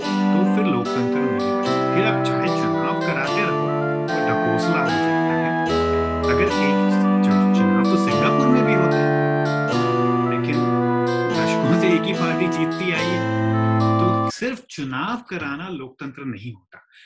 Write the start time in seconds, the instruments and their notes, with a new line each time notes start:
0.00 cello G3, harpsichord B3 D4 B4, trombone B3, recorder D4, oboe B4, tambourine
0.05 harpsichord G3
0.45 oboe C5
0.58 oboe D5
0.85 trombone G3, harpsichord B3, cello B3, recorder G4, oboe E5, tambourine
1.13 oboe C5
1.39 oboe D5, tambourine
1.63 harpsichord C3 E4 C5, cello C3, recorder E4, oboe E5, tambourine
2.07 oboe F5
2.20 oboe E5
2.46 harpsichord E3, cello E3, oboe D5, tambourine
2.74 oboe B4
3.01 oboe C5, tambourine
3.24 harpsichord D3 D4 F4 A4, cello D3, trombone A3, oboe D5, tambourine
3.29 recorder F4
3.68 oboe E5
3.81 oboe F5
4.08 cello F3, harpsichord F3, trombone A3, recorder D4, oboe G5, tambourine
4.61 oboe F5, tambourine
4.86 cello E3, harpsichord B3 E4 G#4, trombone B3, oboe G#5, tambourine
4.90 harpsichord E3, recorder E4
5.29 oboe A5
5.42 oboe G#5
5.66 harpsichord E2 B3 E4 G#4, cello E2, trombone G#3, recorder G#4, oboe E5, tambourine
6.23 oboe D5, tambourine
6.47 cello G3, harpsichord G3 B3 D4 G4, recorder D4, oboe B4
6.51 trombone B3, tambourine
6.91 oboe C5
7.03 oboe D5
7.30 oboe E5, tambourine
7.56 recorder E4, oboe C5
7.84 oboe D5, tambourine
8.08 cello D3, harpsichord D3 A3 D4 F4, trombone A3, recorder F4, oboe D5, tambourine
8.52 oboe E5
8.65 oboe F5
8.91 oboe G5, tambourine
9.45 oboe F5, tambourine
9.68 harpsichord B2 B3 D4 F4, tambourine
9.72 cello B2, trombone B3, recorder F4, oboe D5
10.26 oboe E5
10.53 trombone B3, recorder F4, oboe D5, tambourine
10.81 oboe B4
11.07 oboe C5, tambourine
11.30 harpsichord A3 E4
11.34 harpsichord E3, cello E3, trombone A3, recorder E4, oboe B4, tambourine
11.62 oboe G4
11.90 oboe A4
12.13 harpsichord B3 E4, trombone B3, recorder E4, oboe G#4, tambourine
12.71 tambourine
12.94 cello A2, harpsichord A3 C4 E4, recorder E4, oboe C5, tambourine
12.99 harpsichord A2, trombone C4
13.53 oboe A4
13.80 oboe D5, tambourine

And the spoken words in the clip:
तो फिर लोकतंत्र नहीं बची। फिर आप चाहे चुनाव कराते रहो, वो ढकोसला हो जाता है। अगर एक चुनाव तो सिंगापुर में भी होते हैं। लेकिन दशकों से एक ही पार्टी जीतती आई है। तो सिर्फ़ चुनाव कराना लोकतंत्र नहीं होता।